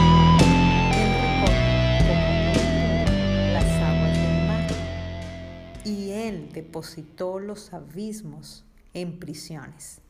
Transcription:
Already playing: E1 E2 B5
0.39 F1 F2 A5, snare, ride
0.91 G5, ride
1.47 B1 B2 E5, kick, ride
2.00 E1 E2, kick, ride
2.54 snare, ride
3.06 G1 G2 D5, kick, ride
3.58 E1 E2 E5, kick, ride
4.14 ride
4.67 F1 F2, snare, ride
5.22 ride
5.74 B1 B2, kick, ride
6.26 E1 E2, kick, ride
6.80 A#1 A#2, kick
7.09 mid tom
7.35 mid tom
7.63 floor tom

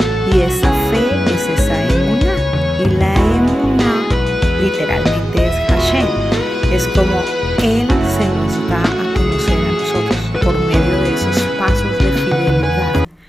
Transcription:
Already playing: F#3 A3 C#4 E4 F#4 A4 F#5 C#6
0.00 A1, snare, closed hi-hat
0.32 C2 F#4, kick, closed hi-hat
0.63 C#2 C#3 G#3 B3 C#4 E4 G#4 B4 G#5 C#6, kick, closed hi-hat
0.94 G#3 C#4 B4, closed hi-hat
1.11 F#2
1.26 snare, closed hi-hat
1.58 G#2 C#5, kick, closed hi-hat
1.74 closed hi-hat
1.88 C#3 G#3 C#5, kick, closed hi-hat
1.95 C#4
2.21 kick, closed hi-hat
2.37 C#2, closed hi-hat
2.53 E2, high tom
2.84 D#2, mid tom
3.01 floor tom
3.15 E1 E3 G#3 B3 E4 F#4 G#4 F#5 D#6, kick, closed hi-hat
3.47 B3 E4, closed hi-hat
3.63 G#1
3.79 G#4, snare, closed hi-hat
4.10 B1 B4, kick, closed hi-hat
4.27 closed hi-hat
4.40 E2 E3 B3, kick, closed hi-hat
4.47 E4
4.74 closed hi-hat
4.90 E1
5.05 G#1 D#5, snare, closed hi-hat
5.37 D#1 E5, kick, closed hi-hat
5.68 E1 E3 G#3 B3 E4 F4 F#6, kick, closed hi-hat
5.77 F#4
6.00 B3 E4 D#5, closed hi-hat
6.16 G#1
6.32 B4, snare, closed hi-hat
6.63 B1, kick, closed hi-hat
6.80 closed hi-hat
6.95 E2 E3 B3 E4, kick, closed hi-hat
7.27 closed hi-hat
7.43 E1
7.58 G#1, snare, closed hi-hat
7.89 F#1 F#3 A3 C#4 E4 F#4 C#6 E6, kick, closed hi-hat
8.21 closed hi-hat
8.53 C#4 F#4, closed hi-hat
8.68 A1
8.84 F#4, snare, closed hi-hat
9.16 C#2 G#4, kick, closed hi-hat
9.32 closed hi-hat
9.46 F#2 F#3 C#4, kick, closed hi-hat
9.53 F#4
9.79 closed hi-hat
9.95 A2, closed hi-hat
10.11 A1, snare, closed hi-hat
10.35 B4
10.42 C2 A4, kick, closed hi-hat
10.72 C#2 C#3 G#3 B3 C#4 E4 G#4 B4 G#5, kick, closed hi-hat
11.05 G#3 C#4, closed hi-hat
11.21 F#2
11.37 snare, closed hi-hat
11.68 G#2, kick, closed hi-hat
11.98 C#3 G#3, kick, snare
12.05 C#4
12.16 snare
12.31 F#5, high tom
12.47 C#2, high tom
12.63 E2 B4 G#5
12.94 D#2 B3 C#4 E4 G#4 B5, floor tom

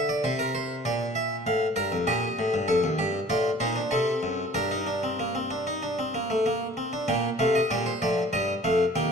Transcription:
Already playing: D3
0.09 D5
0.24 C3 C5
0.39 A#4
0.55 C5
0.85 A#2 D5
1.15 E5
1.47 A2 F5
1.76 G2 A#4
1.92 F2
2.07 A#2 G4 D#5
2.39 A2
2.54 G2
2.68 F2 A4
2.84 D#2
2.99 G2 G4
3.30 A2 F4 D5
3.60 A#2 D#4 C5
3.76 D4
3.91 C3 C4 A4
4.23 F#2
4.54 G2 D4 A#4
4.71 D#4
4.87 D4
5.03 C4
5.20 A#3
5.35 C4
5.51 D4
5.67 D#4
5.83 D4
5.99 C4
6.14 A#3
6.30 A3
6.46 A#3
6.77 C4
6.93 D4
7.08 A#2 A#3 G5
7.39 C3 A3 F5
7.55 D#5
7.71 A#2 G3 D5
7.86 C5
8.02 A2 F3 D5
8.33 G2 G3 D#5
8.64 F2 A3 F5
8.96 D#2 A#3 G5

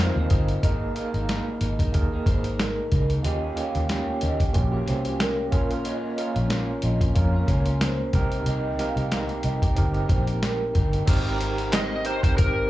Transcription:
Already playing: D#4 F4 A#4 C5 F5 G#5 C6
0.00 G#2 F3 C4 D#4
0.16 D#2 F3 C4 D#4
0.30 G1 F3 C4 D#4 D#5, kick, closed hi-hat
0.48 closed hi-hat
0.62 G#1 G#2 D#3 A#3 D#4 G#4 A#4 D#5, kick, closed hi-hat
0.94 G#2 D#3 A#3 D#4 G#4 A#4 F5, closed hi-hat
0.99 D#4
1.14 G#1 D#3 A#3 D#4, closed hi-hat
1.29 G#2 D#3 A#3 D#4, snare, closed hi-hat
1.61 G#1 G#2 D#3 A#3 D#4 D#5, closed hi-hat
1.79 D#3 A#3 D#4, kick, closed hi-hat
1.92 D#2 A#3 D#4 G#4 A#4, kick, closed hi-hat
2.12 D#3 A#3 D#4
2.26 G#1 G#2 D#3 A#3 D#4 C5, kick, closed hi-hat
2.44 D#3 A#3 D#4, closed hi-hat
2.59 A#4, snare, closed hi-hat
2.91 C#2 G#2 D#3 A#3 D#4, kick, closed hi-hat
3.10 closed hi-hat
3.23 D#2 D#3 A#3 C#4 F4 G4 D#5, closed hi-hat
3.56 D#3 A#3 C#4 F4 G4 F5, closed hi-hat
3.75 D#2 A#3 C#4 G4, closed hi-hat
3.89 D#3 A#3 C#4 G4, snare, closed hi-hat
4.21 D#2 D#3 A#3 C#4 G4 D#5, closed hi-hat
4.38 A#3 C#4 G4, kick, closed hi-hat
4.54 A#1 A#3 C#4 F4 F#4, kick, closed hi-hat
4.62 G4
4.72 A#3 C#4 G4
4.86 C2 D#3 A#3 C#4 G4 C5, closed hi-hat
5.04 A#3 C#4 G4, closed hi-hat
5.20 A#4, snare, closed hi-hat
5.51 A#1 A#2 A#3 C#4 F4 A#4, kick, closed hi-hat
5.55 F4
5.71 A#3 C#4 F4, closed hi-hat
5.84 A#2 A#3 C#4 F4 D#5, closed hi-hat
6.17 A#2 A#3 C#4 F4 A#4 F5, closed hi-hat
6.35 A#1 A#3 C#4 F4, closed hi-hat
6.50 A#2 A#3 C#4 F4, snare, closed hi-hat
6.82 A#1 A#2 A#3 C#4 F4 D#5, closed hi-hat
7.01 A#3 C#4 F4, kick, closed hi-hat
7.15 F2 A#3 C#4 F4 A#4, kick, closed hi-hat
7.33 A#3 C#4 F4
7.47 C#2 A#2 A#3 C#4 F4 C#5, kick, closed hi-hat
7.66 A#3 C#4 F4, closed hi-hat
7.81 C5, snare, closed hi-hat
8.12 C2 C3 A#3 C4 D#4 G4 A#4, kick, closed hi-hat
8.32 closed hi-hat
8.46 C2 C3 A#3 D#4 G4 D#5, closed hi-hat
8.78 C3 A#3 C4 D#4 G4 A#4 F5, snare, closed hi-hat
8.96 C2 A#3 D#4 G4, closed hi-hat
9.11 C3 A#3 D#4 G4, snare, closed hi-hat
9.29 closed hi-hat
9.43 C2 C3 A#3 D#4 G4 D#5, closed hi-hat
9.62 A#3 D#4 G4, kick, closed hi-hat
9.75 G1 C4 D#4 G4 A#4, kick, closed hi-hat
9.93 A#3 D#4 G4, closed hi-hat
10.09 A#1 C3 A#3 D#4 G4 C5, kick, closed hi-hat
10.27 A#3 D#4 G4, closed hi-hat
10.43 A#4, snare, closed hi-hat
10.74 G1 C3 A#3 D#4 G4, kick, closed hi-hat
10.93 closed hi-hat
11.06 G#1 G#3 C4 D#4 G4 A#4, kick, closed hi-hat, crash
11.40 G#3 C4 G4 A#4, closed hi-hat
11.58 C4 G4 A#4, closed hi-hat
11.72 G#3 C4 G4 A#4 D#5, snare, clap, closed hi-hat
12.04 G#3 C4 D#4 G4 A#4 C5, closed hi-hat
12.08 A#4
12.22 C4 G4 A#4 C5, kick, closed hi-hat
12.36 G#1 C4 D#4 G4 A#4, kick, closed hi-hat

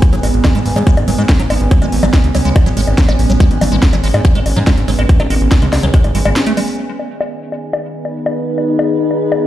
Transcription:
Already playing: B3 G#5
0.02 C#4, kick, closed hi-hat
0.13 G#1 F#3, closed hi-hat
0.23 G#1 G#3, open hi-hat, high bongo
0.34 G#1, closed hi-hat
0.44 F#3, kick, snare, closed hi-hat, high bongo
0.55 G#1 G#3, closed hi-hat
0.66 G#1, open hi-hat
0.76 G#2 F#3, closed hi-hat, high bongo
0.87 G#3, kick, closed hi-hat
0.97 G#1, closed hi-hat, high bongo
1.08 G#1 F#3, open hi-hat
1.18 G#2 G#3, closed hi-hat
1.29 kick, snare, closed hi-hat, high bongo
1.40 G#1 F#3, closed hi-hat
1.50 G#1 G#3, open hi-hat, high bongo
1.61 G#1
1.71 F#3, kick, closed hi-hat
1.82 G#1 G#3, closed hi-hat, high bongo
1.92 G#1, open hi-hat
2.03 G#1 F#3, closed hi-hat, high bongo
2.13 G#3, kick, snare, closed hi-hat
2.24 C#2, closed hi-hat
2.35 C#2 F#3, open hi-hat, high bongo
2.45 C#2 G#3, closed hi-hat
2.56 kick, closed hi-hat, high bongo
2.66 G#1 F#3, closed hi-hat
2.77 G#1 G#3, open hi-hat
2.87 G#1, closed hi-hat, high bongo
2.98 F#3, kick, snare, closed hi-hat
3.09 A1 G#3, closed hi-hat, high bongo
3.19 A1, open hi-hat
3.30 A1 F#3, closed hi-hat
3.40 G#3, kick, closed hi-hat, high bongo
3.51 G#1, closed hi-hat
3.61 G#1 F#3, open hi-hat, high bongo
3.72 G#1 G#3
3.82 kick, snare, closed hi-hat
3.93 G#1 F#3, closed hi-hat, high bongo
4.04 G#1 G#3, open hi-hat
4.14 G#2, closed hi-hat, high bongo
4.25 F#3, kick, closed hi-hat
4.35 G#1 G#3, closed hi-hat
4.46 G#1, open hi-hat, high bongo
4.56 G#2 F#3, closed hi-hat
4.67 G#3, kick, snare, closed hi-hat, high bongo
4.78 G#1, closed hi-hat
4.88 G#1 F#3, open hi-hat
4.99 G#1 G#3, closed hi-hat, high bongo
5.09 kick, closed hi-hat
5.20 G#1 F#3, closed hi-hat, high bongo
5.30 G#1 G#3, open hi-hat
5.41 G#1, closed hi-hat
5.51 F#3, kick, snare, closed hi-hat, high bongo
5.62 C#2 G#3, closed hi-hat
5.73 C#2, snare, open hi-hat, high bongo
5.83 C#2 F#3, closed hi-hat
5.94 G#3, kick, closed hi-hat
6.04 G#1, closed hi-hat, high bongo
6.15 G#1 G#3, open hi-hat
6.25 G#1 G#3, closed hi-hat, high bongo
6.36 snare, closed hi-hat
6.47 A3, closed hi-hat
6.57 G#3, open hi-hat, high bongo
6.68 open hi-hat
6.78 B3 D#4 B4
6.99 high bongo
7.04 G#4
7.21 high bongo
7.52 high bongo
7.73 high bongo
8.05 high bongo
8.26 high bongo
8.58 high bongo
8.79 high bongo
9.11 high bongo
9.32 high bongo

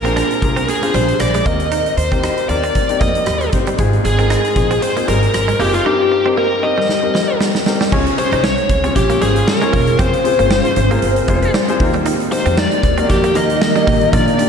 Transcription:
Already playing: A#1 A#2 D4 F4 G#4 A#4
0.04 C4 D4 F4 G#4 C5, closed hi-hat
0.16 D4, cross-stick, closed hi-hat
0.31 closed hi-hat
0.42 C2 D4 F4 G#4 A#4, muted clean electric guitar stroke, kick, closed hi-hat
0.56 C4, closed hi-hat
0.68 G#4, muted clean electric guitar stroke, closed hi-hat
0.82 A#3 D4 F4 G#4 C5, closed hi-hat
0.94 A#1 G3 C5, closed hi-hat
1.09 closed hi-hat
1.20 A#1 D5, muted clean electric guitar stroke, cross-stick, closed hi-hat
1.34 G#3, closed hi-hat
1.45 D#2 D#3 A#3 C4 D#4 G4 A#4 D#5, kick, closed hi-hat
1.60 closed hi-hat
1.72 D#4, closed hi-hat
1.86 closed hi-hat
1.97 D#2 C5, muted clean electric guitar stroke, closed hi-hat
2.12 C4 D#4 G4 A#4, kick, closed hi-hat
2.24 D#4, cross-stick, closed hi-hat
2.38 closed hi-hat
2.49 D#2 C4 D#4 G4 A#4 D5, muted clean electric guitar stroke, closed hi-hat
2.63 C4, closed hi-hat
2.75 kick, closed hi-hat
2.89 C4 D#4 G4 A#4, closed hi-hat
3.01 F2 A#3 D#5, kick, closed hi-hat
3.15 closed hi-hat
3.26 D#2 G3, cross-stick, closed hi-hat
3.41 muted clean electric guitar stroke, closed hi-hat
3.52 G1 C4 D#4 G4 C5, kick, closed hi-hat
3.67 G3, closed hi-hat
3.78 G#1 G#2 G#3 C4 D#4 F4 G#4, kick, closed hi-hat
3.93 closed hi-hat
4.04 G#1 G#4, muted clean electric guitar stroke, closed hi-hat
4.18 C4 D#4 F4 A#4, closed hi-hat
4.30 D#4, cross-stick, closed hi-hat
4.45 closed hi-hat
4.55 A#1 C4 D#4 F4 G#4, muted clean electric guitar stroke, kick, closed hi-hat
4.71 C4, closed hi-hat
4.82 C5, muted clean electric guitar stroke, closed hi-hat
4.95 A#3 C4 D#4 F4 G#4, closed hi-hat
5.08 G#1 G3 A#4, closed hi-hat
5.23 closed hi-hat
5.34 G#1, muted clean electric guitar stroke, cross-stick, closed hi-hat
5.48 G#3, closed hi-hat
5.58 F#1 A#3 C4 D#4 F4 G4 G#4, open hi-hat
5.74 F4, closed hi-hat
5.85 G2 C4 D#4 G4 A#4
6.12 muted clean electric guitar stroke
6.25 C4 D#4 G4 A#4
6.37 A#3 A#4
6.62 C4 D#4 G4 A#4 D#5, muted clean electric guitar stroke
6.78 G3
6.89 snare
7.02 C4 D#4 G4 A#4
7.15 F3, snare
7.40 G3, snare
7.55 muted clean electric guitar stroke, snare
7.66 C4 D#4 G4 A#4, snare
7.81 G3, snare
7.92 C#2 C#3 C#4 F4 G#4 C#5, kick, crash
8.07 closed hi-hat
8.18 C#4 F4 G#4 C5 C#5, muted clean electric guitar stroke, closed hi-hat
8.32 C2 D#4, closed hi-hat
8.44 C#4 C#5, snare
8.58 closed hi-hat
8.69 C#2, muted clean electric guitar stroke, kick, closed hi-hat
8.84 C4 C#4 F4 G#4 C#5, closed hi-hat
8.96 A#1 G4, muted clean electric guitar stroke, kick, closed hi-hat
9.10 A#3, closed hi-hat
9.21 G#1 G3 C#4 F4 G#4 C5, closed hi-hat
9.36 closed hi-hat
9.47 A#4, muted clean electric guitar stroke, snare
9.62 G#3 C#4 F4 G#4 C#5, closed hi-hat
9.73 E1 A#3, kick, open hi-hat
9.87 closed hi-hat
9.99 F1 C4 F4 G#4 C5, kick, closed hi-hat
10.14 closed hi-hat
10.24 C4 F4 G#4 C5, muted clean electric guitar stroke, closed hi-hat
10.39 G1 A#3, closed hi-hat
10.51 C4, snare
10.65 closed hi-hat
10.76 G#1, muted clean electric guitar stroke, closed hi-hat
10.90 A#3 C4 F4 G#4 A#4, closed hi-hat
11.02 G1, closed hi-hat
11.16 closed hi-hat
11.28 F1 G#3 C4 F4 G#4 C5, kick, closed hi-hat
11.42 closed hi-hat
11.54 G3, snare
11.68 C4 F4 G#4 C5, muted clean electric guitar stroke, closed hi-hat
11.80 D#2 D#3 A#3 D#4 G4 A#4, kick, open hi-hat
11.94 G3, closed hi-hat
12.06 D#4, closed hi-hat
12.20 closed hi-hat
12.32 A#3 D#4 G4 A#4 C5, muted clean electric guitar stroke, closed hi-hat
12.46 F2 C4, closed hi-hat
12.57 D#4 D5, snare
12.72 closed hi-hat
12.83 D#2, muted clean electric guitar stroke, kick, closed hi-hat
12.98 A#3 C4 D#4 F#4 A#4, closed hi-hat
13.05 G4
13.10 F2 G4, muted clean electric guitar stroke, kick, closed hi-hat
13.24 A#3, closed hi-hat
13.35 D#2 F3 A#3 D#4 G4 A#4 D#5, closed hi-hat
13.50 closed hi-hat
13.61 D#5, muted clean electric guitar stroke, snare
13.75 G3 A#3 D#4 G4 A#4, closed hi-hat
13.87 A1 A#3, kick, open hi-hat
14.01 closed hi-hat
14.13 A#1 A#2 A#3 D4 F4 A#4 D5, kick, closed hi-hat
14.28 closed hi-hat
14.39 A#3 D4 F4 G4, muted clean electric guitar stroke, closed hi-hat

